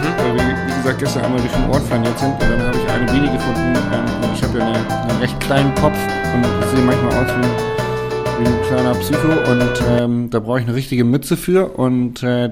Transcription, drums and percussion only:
0.03 pandeiro medium
0.03 shaker medium
0.18 pandeiro medium
0.18 tamborim medium
0.18 shaker medium
0.38 pandeiro medium
0.38 tamborim medium
0.38 shaker medium
0.38 surdo loud
0.56 pandeiro soft
0.56 shaker soft
0.70 pandeiro medium
0.70 shaker medium
0.86 pandeiro medium
0.86 shaker medium
1.05 pandeiro medium
1.05 tamborim medium
1.05 shaker medium
1.05 surdo medium
1.24 pandeiro soft
1.24 tamborim medium
1.24 shaker soft
1.38 pandeiro medium
1.38 surdo medium
1.53 pandeiro medium
1.53 tamborim medium
1.53 shaker medium
1.73 pandeiro medium
1.73 shaker medium
1.73 surdo loud
1.91 pandeiro soft
1.91 tamborim medium
1.91 shaker soft
2.05 pandeiro medium
2.05 tamborim medium
2.05 shaker medium
2.21 pandeiro medium
2.21 shaker medium
2.40 pandeiro medium
2.40 tamborim medium
2.40 shaker medium
2.40 surdo medium
2.59 pandeiro soft
2.59 shaker soft
2.73 pandeiro medium
2.73 shaker medium
2.88 pandeiro medium
2.88 tamborim medium
2.88 shaker medium
3.08 pandeiro medium
3.08 tamborim medium
3.08 shaker medium
3.08 surdo loud
3.25 pandeiro soft
3.25 shaker soft
3.40 pandeiro medium
3.55 pandeiro medium
3.55 shaker medium
3.75 pandeiro medium
3.75 tamborim medium
3.75 shaker medium
3.75 surdo medium
3.93 pandeiro soft
3.93 tamborim medium
3.93 shaker soft
4.07 pandeiro medium
4.07 surdo medium
4.22 pandeiro medium
4.22 tamborim medium
4.22 shaker medium
4.42 pandeiro medium
4.42 shaker medium
4.42 surdo loud
4.60 pandeiro soft
4.60 tamborim medium
4.60 shaker soft
4.74 pandeiro medium
4.74 tamborim medium
4.90 pandeiro medium
4.90 shaker medium
5.09 pandeiro medium
5.09 tamborim medium
5.09 shaker medium
5.09 surdo medium
5.27 pandeiro soft
5.27 shaker soft
5.41 pandeiro medium
5.57 pandeiro medium
5.57 tamborim medium
5.57 shaker medium
5.77 pandeiro medium
5.77 tamborim medium
5.77 shaker medium
5.77 surdo loud
5.95 pandeiro soft
5.95 shaker soft
6.09 pandeiro medium
6.24 pandeiro medium
6.24 shaker medium
6.43 pandeiro medium
6.43 tamborim medium
6.43 shaker medium
6.43 surdo medium
6.62 pandeiro soft
6.62 tamborim medium
6.62 shaker soft
6.76 pandeiro medium
6.76 surdo medium
6.91 pandeiro medium
6.91 tamborim medium
6.91 shaker medium
7.11 pandeiro medium
7.11 shaker medium
7.11 surdo loud
7.28 pandeiro soft
7.28 tamborim medium
7.28 shaker soft
7.43 pandeiro medium
7.43 tamborim medium
7.43 shaker medium
7.58 pandeiro medium
7.58 shaker medium
7.78 pandeiro medium
7.78 tamborim medium
7.78 shaker medium
7.78 surdo medium
7.97 pandeiro soft
7.97 shaker soft
8.11 pandeiro medium
8.26 pandeiro medium
8.26 tamborim medium
8.26 shaker medium
8.45 pandeiro medium
8.45 tamborim medium
8.45 shaker medium
8.45 surdo medium
8.64 pandeiro soft
8.64 shaker soft
8.78 pandeiro medium
8.93 pandeiro medium
8.93 shaker medium
9.13 pandeiro medium
9.13 tamborim medium
9.13 shaker medium
9.13 surdo medium
9.31 pandeiro soft
9.31 tamborim medium
9.31 shaker soft
9.45 pandeiro medium
9.60 pandeiro medium
9.60 tamborim medium
9.60 shaker medium
9.80 pandeiro medium
9.80 shaker medium
9.80 surdo loud

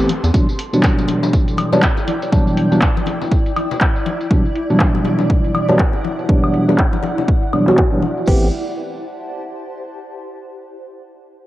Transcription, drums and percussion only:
0.09 open hi-hat loud
0.09 high conga medium
0.24 closed hi-hat soft
0.24 tambourine medium
0.34 kick loud
0.34 closed hi-hat medium
0.34 tambourine medium
0.49 tambourine soft
0.59 open hi-hat loud
0.73 closed hi-hat soft
0.73 tambourine medium
0.83 kick loud
0.83 clap loud
0.83 closed hi-hat medium
0.83 tambourine medium
0.98 tambourine soft
0.98 high conga medium
1.08 open hi-hat loud
1.08 high bongo soft
1.08 high conga medium
1.23 tambourine medium
1.23 low conga medium
1.33 kick loud
1.33 closed hi-hat medium
1.33 tambourine medium
1.48 closed hi-hat soft
1.48 tambourine soft
1.57 open hi-hat loud
1.57 high conga medium
1.57 high woodblock medium
1.73 tambourine medium
1.73 high bongo medium
1.73 low conga medium
1.82 kick loud
1.82 clap loud
1.82 closed hi-hat medium
1.82 tambourine medium
1.97 tambourine soft
1.97 high bongo soft
2.08 open hi-hat loud
2.08 high conga medium
2.22 closed hi-hat medium
2.22 tambourine medium
2.32 kick loud
2.32 closed hi-hat medium
2.32 tambourine medium
2.47 tambourine soft
2.57 open hi-hat loud
2.72 closed hi-hat soft
2.72 tambourine medium
2.82 kick loud
2.82 clap loud
2.82 closed hi-hat medium
2.82 tambourine medium
2.97 tambourine soft
2.97 high conga loud
3.06 open hi-hat loud
3.06 high bongo medium
3.06 high conga medium
3.22 tambourine medium
3.22 low conga medium
3.32 kick loud
3.32 closed hi-hat medium
3.32 tambourine medium
3.46 closed hi-hat medium
3.46 tambourine soft
3.56 open hi-hat loud
3.56 high conga medium
3.56 high woodblock medium
3.71 tambourine medium
3.71 low conga medium
3.81 kick loud
3.81 clap loud
3.81 closed hi-hat medium
3.81 tambourine medium
3.96 tambourine soft
4.06 open hi-hat loud
4.06 high conga medium
4.21 closed hi-hat medium
4.21 tambourine medium
4.31 kick loud
4.31 closed hi-hat medium
4.31 tambourine medium
4.46 tambourine soft
4.56 open hi-hat loud
4.70 closed hi-hat soft
4.70 tambourine medium
4.80 kick loud
4.80 clap loud
4.80 closed hi-hat medium
4.80 tambourine medium
4.95 tambourine soft
4.95 high conga medium
5.05 open hi-hat loud
5.05 high bongo medium
5.05 high conga medium
5.19 tambourine medium
5.19 low conga medium
5.30 kick loud
5.30 closed hi-hat medium
5.30 tambourine medium
5.45 closed hi-hat medium
5.45 tambourine soft
5.55 open hi-hat loud
5.55 high conga medium
5.55 high woodblock medium
5.69 tambourine medium
5.69 high bongo medium
5.69 low conga medium
5.79 kick loud
5.79 clap loud
5.79 closed hi-hat medium
5.79 tambourine medium
5.93 tambourine soft
5.93 high bongo medium
6.04 open hi-hat loud
6.04 high conga medium
6.19 closed hi-hat medium
6.19 tambourine medium
6.29 kick loud
6.29 closed hi-hat medium
6.44 tambourine soft
6.44 high woodblock medium
6.54 open hi-hat loud
6.69 closed hi-hat soft
6.69 tambourine medium
6.69 high bongo medium
6.78 kick loud
6.78 clap loud
6.93 closed hi-hat soft
6.93 tambourine soft
6.93 high conga medium
7.03 open hi-hat loud
7.03 high bongo medium
7.03 high conga medium
7.18 closed hi-hat soft
7.18 tambourine medium
7.18 low conga medium
7.28 kick loud
7.43 closed hi-hat medium
7.43 tambourine soft
7.53 open hi-hat loud
7.53 high conga medium
7.53 high woodblock medium
7.67 clap soft
7.67 closed hi-hat soft
7.67 tambourine medium
7.67 low conga medium
7.77 kick loud
7.77 clap loud
7.93 closed hi-hat soft
7.93 tambourine soft
8.03 open hi-hat loud
8.03 high conga medium
8.17 closed hi-hat medium
8.17 tambourine medium
8.28 kick loud
8.28 crash medium

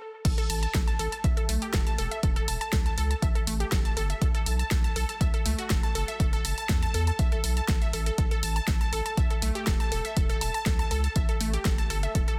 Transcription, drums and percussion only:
0.25 kick loud
0.25 closed hi-hat loud
0.25 crash loud
0.38 closed hi-hat soft
0.50 open hi-hat loud
0.63 closed hi-hat soft
0.74 kick loud
0.74 snare loud
0.74 closed hi-hat loud
0.88 closed hi-hat soft
0.99 open hi-hat medium
1.12 closed hi-hat soft
1.24 kick loud
1.24 closed hi-hat medium
1.37 closed hi-hat soft
1.49 open hi-hat loud
1.62 closed hi-hat soft
1.73 kick loud
1.73 snare loud
1.73 closed hi-hat loud
1.87 closed hi-hat soft
1.98 open hi-hat medium
2.11 closed hi-hat soft
2.23 kick loud
2.23 closed hi-hat medium
2.36 closed hi-hat soft
2.48 open hi-hat loud
2.61 closed hi-hat soft
2.73 kick loud
2.73 snare loud
2.73 closed hi-hat medium
2.86 closed hi-hat soft
2.98 open hi-hat loud
3.11 closed hi-hat soft
3.22 kick loud
3.22 closed hi-hat medium
3.35 closed hi-hat soft
3.47 open hi-hat loud
3.60 closed hi-hat soft
3.72 kick loud
3.72 snare loud
3.72 closed hi-hat medium
3.85 closed hi-hat soft
3.97 open hi-hat loud
4.10 closed hi-hat soft
4.22 kick loud
4.22 closed hi-hat medium
4.35 closed hi-hat soft
4.46 open hi-hat loud
4.59 closed hi-hat soft
4.71 kick loud
4.71 snare loud
4.71 closed hi-hat medium
4.84 closed hi-hat soft
4.96 open hi-hat loud
5.09 closed hi-hat soft
5.21 kick loud
5.21 closed hi-hat medium
5.34 closed hi-hat soft
5.46 open hi-hat loud
5.59 closed hi-hat soft
5.70 kick loud
5.70 snare loud
5.70 closed hi-hat medium
5.83 closed hi-hat soft
5.95 open hi-hat loud
6.08 closed hi-hat soft
6.20 kick loud
6.20 closed hi-hat medium
6.33 closed hi-hat soft
6.45 open hi-hat loud
6.58 closed hi-hat soft
6.69 kick loud
6.69 snare loud
6.69 closed hi-hat medium
6.82 closed hi-hat soft
6.94 open hi-hat loud
7.07 closed hi-hat soft
7.19 kick loud
7.19 closed hi-hat medium
7.32 closed hi-hat soft
7.44 open hi-hat loud
7.57 closed hi-hat soft
7.68 kick loud
7.68 snare loud
7.68 closed hi-hat medium
7.82 closed hi-hat soft
7.93 open hi-hat loud
8.06 closed hi-hat soft
8.18 kick loud
8.18 closed hi-hat medium
8.31 closed hi-hat soft
8.43 open hi-hat loud
8.56 closed hi-hat soft
8.68 kick loud
8.68 snare loud
8.68 closed hi-hat medium
8.81 closed hi-hat soft
8.93 open hi-hat medium
9.06 closed hi-hat soft
9.17 kick loud
9.17 closed hi-hat medium
9.30 closed hi-hat soft
9.42 open hi-hat loud
9.55 closed hi-hat soft
9.67 kick loud
9.67 snare loud
9.67 closed hi-hat medium
9.80 closed hi-hat soft
9.92 open hi-hat medium
10.05 closed hi-hat soft
10.17 kick loud
10.17 closed hi-hat medium
10.30 closed hi-hat soft
10.41 open hi-hat loud
10.54 closed hi-hat soft
10.66 kick loud
10.66 snare loud
10.66 closed hi-hat medium
10.79 closed hi-hat soft
10.91 open hi-hat medium
11.04 closed hi-hat soft
11.16 kick loud
11.16 closed hi-hat medium
11.29 closed hi-hat soft
11.41 open hi-hat loud
11.54 closed hi-hat soft
11.65 kick loud
11.65 snare loud
11.65 closed hi-hat medium
11.78 closed hi-hat soft
11.90 open hi-hat medium
12.03 closed hi-hat soft
12.15 kick loud
12.15 closed hi-hat loud
12.28 closed hi-hat soft

